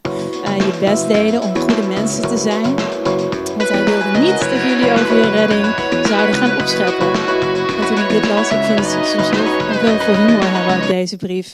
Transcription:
0.05 F#1 E4 F#4 B4 C#5, kick, closed hi-hat
0.19 closed hi-hat
0.33 closed hi-hat
0.46 F#1, closed hi-hat
0.60 snare
0.73 closed hi-hat
0.87 F#1 E4 F#4 B4 E5, kick, closed hi-hat
1.01 closed hi-hat
1.14 F#2, kick, closed hi-hat
1.28 closed hi-hat
1.42 closed hi-hat
1.55 E2 E4 F#4 B4 C#5, closed hi-hat
1.69 snare
1.82 closed hi-hat
1.96 C#2, closed hi-hat
2.10 closed hi-hat
2.23 F#1 E4 F#4 A#4 C#5, kick, closed hi-hat
2.30 B4
2.37 closed hi-hat
2.51 closed hi-hat
2.64 F#1, closed hi-hat
2.78 snare
2.92 closed hi-hat
3.05 F#1 E4 F#4 B4 C#5, closed hi-hat
3.19 closed hi-hat
3.32 F#2, kick, closed hi-hat
3.46 closed hi-hat
3.60 B4, closed hi-hat
3.73 E2, closed hi-hat
3.87 C#5 A#5, snare
4.01 B4 G#5, closed hi-hat
4.14 C#2 D#5, closed hi-hat
4.28 A#4 F#5, closed hi-hat
4.41 F#1 E4 F#4 B4 C#5, kick, crash
4.55 closed hi-hat
4.69 muted clean electric guitar stroke, closed hi-hat
4.82 F#1 E4 F#4 B4 C#5, closed hi-hat
4.96 B4, snare
5.09 E4 F#4 B4 C#5, closed hi-hat
5.23 F#1 E4 F#4 B4, kick, closed hi-hat
5.37 muted clean electric guitar stroke, closed hi-hat
5.50 F#2 C#5, muted clean electric guitar stroke, kick, closed hi-hat
5.64 E4 F#4 B4, closed hi-hat
5.78 E4 F#4 B4, kick, closed hi-hat
5.91 E2, muted clean electric guitar stroke, closed hi-hat
6.05 B4, muted clean electric guitar stroke, snare
6.18 E4 F#4 B4, closed hi-hat
6.32 C#2, muted clean electric guitar stroke, closed hi-hat
6.46 muted clean electric guitar stroke, closed hi-hat
6.59 F#1 E4 F#4 B4 D#5, kick, closed hi-hat
6.73 closed hi-hat
6.87 F#4, muted clean electric guitar stroke, closed hi-hat
7.00 F#1 E4 F#4 B4 C#5, closed hi-hat
7.14 muted clean electric guitar stroke, snare
7.28 E4 F#4 B4 C#5, closed hi-hat
7.41 F#1 E4 F#4 B4, kick, closed hi-hat
7.55 muted clean electric guitar stroke, closed hi-hat
7.69 F#2, muted clean electric guitar stroke, kick, closed hi-hat
7.82 E4 F#4 B4, closed hi-hat
7.96 E4 F#4 B4 C#5, closed hi-hat
8.10 E2, muted clean electric guitar stroke, closed hi-hat
8.23 muted clean electric guitar stroke, snare
8.37 E4 F#4 B4, closed hi-hat
8.51 C#2 E5, muted clean electric guitar stroke, closed hi-hat
8.64 muted clean electric guitar stroke, closed hi-hat
8.77 F#1 C#4 D#4 F#4 B4 C#5 D#5, kick, closed hi-hat
8.91 closed hi-hat
9.05 muted clean electric guitar stroke, closed hi-hat
9.18 F#1 C#4 D#4 F#4 B4 D#5, closed hi-hat
9.32 C#5, muted clean electric guitar stroke, snare
9.46 C#4 D#4 F#4 B4 C#5, closed hi-hat
9.59 F#1 C#4 D#4 B4, kick, closed hi-hat
9.73 B4, muted clean electric guitar stroke, closed hi-hat
9.87 F#2 D#5, muted clean electric guitar stroke, kick, closed hi-hat
10.00 C#4 D#4 B4, closed hi-hat
10.14 C#4 D#4 B4, kick, closed hi-hat
10.28 D#2, muted clean electric guitar stroke, closed hi-hat
10.41 C#5, muted clean electric guitar stroke, snare
10.55 C#4 D#4 B4, closed hi-hat
10.69 C#2, muted clean electric guitar stroke, closed hi-hat
10.83 muted clean electric guitar stroke, closed hi-hat

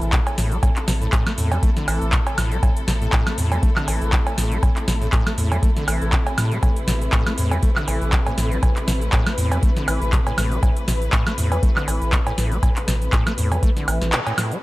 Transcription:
Already playing: C3 E3 A3 E4 A4
0.02 A1, closed hi-hat, shaker
0.12 A2, kick, clap, closed hi-hat, shaker
0.27 closed hi-hat, cowbell, shaker
0.38 A1 A2, snare, open hi-hat, shaker
0.52 A3, closed hi-hat, shaker
0.63 A2, kick, closed hi-hat, cowbell, shaker
0.76 clap, closed hi-hat, shaker
0.88 A1 B2, snare, open hi-hat, shaker
1.02 A2, closed hi-hat, shaker
1.12 A2, kick, clap, closed hi-hat, cowbell, shaker
1.26 A3, snare, closed hi-hat, high woodblock, shaker
1.38 E2 A2, open hi-hat, shaker
1.52 A3, closed hi-hat, cowbell, shaker
1.63 A3, kick, closed hi-hat, shaker
1.77 D3, snare, closed hi-hat, shaker
1.88 A1 E3, open hi-hat, cowbell, high woodblock, shaker
2.02 A1, closed hi-hat, shaker
2.12 A2, kick, clap, closed hi-hat, shaker
2.27 closed hi-hat, cowbell, shaker
2.38 A1 A2, snare, open hi-hat, high woodblock, shaker
2.51 A3, closed hi-hat, shaker
2.63 A2, kick, closed hi-hat, cowbell, shaker
2.77 closed hi-hat, shaker
2.88 A1 B2, snare, open hi-hat, shaker
3.02 A2, closed hi-hat, shaker
3.13 A2, kick, clap, closed hi-hat, cowbell, shaker
3.27 A3, snare, closed hi-hat, high woodblock, shaker
3.38 E2 A2, open hi-hat, shaker
3.52 A3, closed hi-hat, cowbell, shaker
3.63 A3, kick, closed hi-hat, shaker
3.76 D3, snare, clap, high woodblock, shaker
3.88 A1 E3, open hi-hat, cowbell, shaker
4.02 A1, closed hi-hat, shaker
4.12 A2, kick, clap, closed hi-hat, shaker
4.27 closed hi-hat, cowbell, shaker
4.38 A1 A2, snare, open hi-hat, shaker
4.52 A3, closed hi-hat, shaker
4.63 A2, kick, closed hi-hat, cowbell, shaker
4.76 clap, closed hi-hat, shaker
4.88 A1 B2, snare, open hi-hat, shaker
5.02 A2, closed hi-hat, shaker
5.12 A2, kick, clap, closed hi-hat, cowbell, shaker
5.26 A3, snare, closed hi-hat, high woodblock, shaker
5.38 E2 A2, open hi-hat, shaker
5.51 A3, closed hi-hat, cowbell, shaker
5.63 A3, kick, closed hi-hat, shaker
5.76 D3, snare, closed hi-hat, shaker
5.88 A1 E3, open hi-hat, cowbell, high woodblock, shaker
6.02 A1, closed hi-hat, shaker
6.12 A2, kick, clap, closed hi-hat, shaker
6.27 closed hi-hat, cowbell, shaker
6.38 A2, snare, open hi-hat, high woodblock, shaker
6.51 A3, closed hi-hat, shaker
6.63 A2 B4, kick, closed hi-hat, cowbell, shaker
6.76 closed hi-hat, shaker
6.88 A1 B2, snare, open hi-hat, shaker
7.01 closed hi-hat, shaker
7.12 A2, kick, clap, closed hi-hat, cowbell, shaker
7.26 A3, snare, closed hi-hat, high woodblock, shaker
7.38 E2 A2, open hi-hat, shaker
7.51 A3, closed hi-hat, cowbell, shaker
7.63 A3, kick, closed hi-hat, shaker
7.76 D3, snare, clap, high woodblock, shaker
7.88 A1 E3, open hi-hat, cowbell, shaker
8.01 A1, closed hi-hat, shaker
8.12 A2, kick, clap, closed hi-hat, shaker
8.26 A2, closed hi-hat, cowbell, shaker
8.38 A1 A2, snare, open hi-hat, shaker
8.51 A3, closed hi-hat, shaker
8.63 A2, kick, closed hi-hat, cowbell, shaker
8.76 clap, closed hi-hat, shaker
8.88 A1 B2, snare, open hi-hat, shaker
9.01 closed hi-hat, shaker
9.12 A2, kick, clap, closed hi-hat, cowbell, shaker
9.26 A3, snare, closed hi-hat, high woodblock, shaker
9.38 E2 A2, open hi-hat, shaker
9.51 A3, closed hi-hat, cowbell, shaker
9.63 A3, kick, closed hi-hat, shaker
9.76 D3, snare, closed hi-hat, shaker
9.88 A1 E3, open hi-hat, cowbell, high woodblock, shaker
10.02 A1, closed hi-hat, shaker
10.12 A2, kick, clap, closed hi-hat, shaker
10.26 A2, closed hi-hat, cowbell, shaker
10.38 A1 A2, snare, open hi-hat, high woodblock, shaker
10.51 A3, closed hi-hat, shaker
10.63 A2, kick, closed hi-hat, cowbell, shaker
10.77 closed hi-hat, shaker
10.88 A1 B2, snare, open hi-hat, shaker
11.02 closed hi-hat, shaker
11.12 A2, kick, clap, closed hi-hat, cowbell, shaker
11.27 A3, snare, closed hi-hat, high woodblock, shaker
11.38 E2 A2, open hi-hat, shaker
11.52 A3, closed hi-hat, cowbell, shaker
11.63 A3, kick, closed hi-hat, shaker
11.76 D3, snare, clap, high woodblock, shaker
11.88 A1 E3, open hi-hat, cowbell, shaker
12.02 A1, closed hi-hat, shaker
12.12 A2, kick, clap, closed hi-hat, shaker
12.27 A2, closed hi-hat, cowbell, shaker
12.38 A1 A2, snare, open hi-hat, shaker
12.52 A3, closed hi-hat, shaker
12.63 A2, kick, closed hi-hat, cowbell, shaker
12.76 clap, closed hi-hat, shaker
12.88 A1 B2, snare, open hi-hat, shaker
13.02 closed hi-hat, shaker
13.13 A2, kick, clap, closed hi-hat, cowbell, shaker
13.26 A3, snare, closed hi-hat, high woodblock, shaker
13.38 E2 A2, open hi-hat, shaker
13.51 A3, closed hi-hat, cowbell, shaker
13.63 A3, kick, closed hi-hat, shaker
13.77 D3, snare, closed hi-hat, shaker
13.88 A1 E3, open hi-hat, cowbell, high woodblock, shaker
14.02 A1, snare, closed hi-hat, shaker
14.12 A2, clap, closed hi-hat, shaker
14.27 A2, closed hi-hat, cowbell, shaker
14.38 A2, snare, open hi-hat, high woodblock, shaker
14.52 A3, closed hi-hat, shaker

